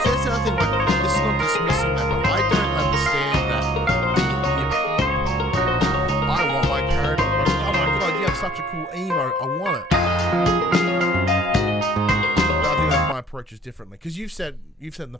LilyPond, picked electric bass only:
\new Staff \with { instrumentName = "Picked electric bass" } { \clef bass \time 6/8 \key des \major \tempo 4. = 73 des,4 aes,,8 des,8 des,8 r8 | des,4 aes,,8 des,8 des,8 r8 | des,4 bes,,8 des,8 des,8 r8 | des,4 bes,,8 des,8 des,8 r8 |
des,4 aes,,8 des,8 des,8 r8 | r2. | f,8. f8 r16 f8. ges,8 r16 | aes,8 r16 aes,8 r16 ees,8 r16 ees,8 r16 | }